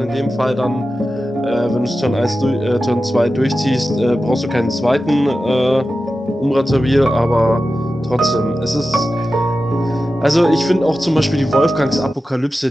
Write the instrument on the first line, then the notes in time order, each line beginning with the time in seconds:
felt piano
Already playing: A#2 C#5
0.08 F5
0.26 G#3 C#5
0.45 G#4
0.62 C#4 G#5
0.81 F5
1.00 G#3 C#5
1.16 G#4
1.35 C#4 F5
1.52 C#5
1.70 G#3 G#4
1.88 F3
2.06 G#2 B4
2.24 G#5
2.43 G#3 B4
2.61 G#4
2.81 B3 G#5
2.96 B4
3.14 G#3 G#4
3.33 D#3
3.51 B3 G#5
3.70 B4
3.90 G#3 G#4
4.10 D#3
4.29 F#2 C#5
4.49 A#5
4.67 G#3 C#5
4.88 G#4
5.08 A#3 G#5
5.29 A#5
5.48 G#3 C#5
5.69 G#4
5.89 A#3 A#5
6.07 C#5
6.28 G#3 G#4
6.50 C#3
6.69 D#1 D#2
7.06 C#5 C#6
7.46 F#3 A#3 A#4
8.19 F#3 A#3 A#4 D#5 D#6
8.94 A#1 A#2 C#5 C#6
9.32 A#4 A#5
9.70 F3 C#4 G#4
10.44 F3 C#4 G#4 G#5
11.17 G#1 G#2
11.53 D#5 D#6
11.92 G#3 B3 G#4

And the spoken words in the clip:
in dem Fall dann, äh, wenn du es Turn 1, durch, äh, Turn 2 durchziehst, äh, brauchst du keinen zweiten äh, Umrad-Servier, aber trotzdem, es ist. Also ich finde auch zum Beispiel die Wolfgangs Apokalypse,